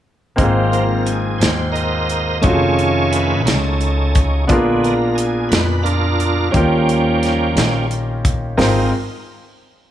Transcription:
0.36 upright bass G#1, grand piano G#2 A#3 C4 D#4 F4, tonewheel organ F3 A#3 C4, kick, closed hi-hat
0.40 grand piano G#4
0.72 tonewheel organ A#4, closed hi-hat
1.06 tonewheel organ G#4, closed hi-hat
1.38 upright bass D#2, tonewheel organ C5, closed hi-hat
1.43 snare
1.72 tonewheel organ A#4 C5 D#5, closed hi-hat
2.10 closed hi-hat
2.41 upright bass F1, tonewheel organ D#3 A3 C#4 F4 G#4 C#5, grand piano A3 C#4 D#4 F4, kick, closed hi-hat
2.46 grand piano F#4
2.53 grand piano G#4
2.79 closed hi-hat
3.11 tonewheel organ B4, closed hi-hat
3.46 upright bass C#2, tonewheel organ C#4 D#4 A4, snare, closed hi-hat
3.81 closed hi-hat
4.15 kick, closed hi-hat
4.47 upright bass A#1, grand piano A#2 B3 D4 F4, tonewheel organ D3 G#3 B3, kick, closed hi-hat
4.52 grand piano G#4 A#4
4.84 tonewheel organ A#4, closed hi-hat
5.15 tonewheel organ G#4, closed hi-hat
5.49 upright bass F2, tonewheel organ B4, snare, closed hi-hat
5.83 tonewheel organ D4 F4 A#4, closed hi-hat
6.20 closed hi-hat
6.50 upright bass D#2, grand piano D#3 C#4 D#4 F4, tonewheel organ F3 G3 A#3 C#4 G4, kick, closed hi-hat
6.56 grand piano G4 A#4
6.89 closed hi-hat
7.23 snare, closed hi-hat
7.54 upright bass A#1, tonewheel organ F3 G3 C#4, snare, closed hi-hat
7.91 closed hi-hat
8.25 kick, closed hi-hat
8.57 grand piano G#1 C4 D#4 F4 G#4 A#4, upright bass G#1, tonewheel organ G#3 C4 D#4 F4 A#4, snare, open hi-hat

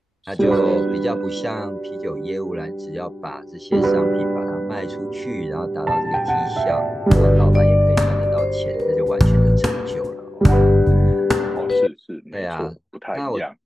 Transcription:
0.39 upright piano G3 D4
0.47 upright piano F#4 B4
3.72 upright piano G3
3.76 upright piano D4 F#4
3.83 upright piano B4
5.87 upright piano A5
6.14 upright piano G5
6.28 upright piano F#5
6.56 upright piano E5
6.69 upright piano D5
7.06 upright piano G3 D4
7.11 fingered electric bass G1, upright piano F#4, vibraphone B4, cajon bass
7.18 upright piano A4
7.24 upright piano D5
7.41 cajon slap
7.53 vibraphone D5, cajon slap
7.97 cajon slap
8.23 cajon slap
8.38 vibraphone C5, cajon slap
8.66 cajon slap
8.74 vibraphone A#4
8.79 vibraphone B4, cajon slap
9.06 cajon slap
9.21 fingered electric bass A1, cajon bass
9.50 cajon slap
9.64 cajon slap
9.91 cajon slap
10.04 cajon slap
10.41 upright piano G3 D4
10.45 fingered electric bass G1, vibraphone G4, upright piano F#5, cajon bass
10.52 upright piano B4
10.75 cajon slap
10.86 fingered electric bass F#1, cajon slap
11.30 cajon slap
11.56 cajon slap
11.70 vibraphone B4, cajon slap

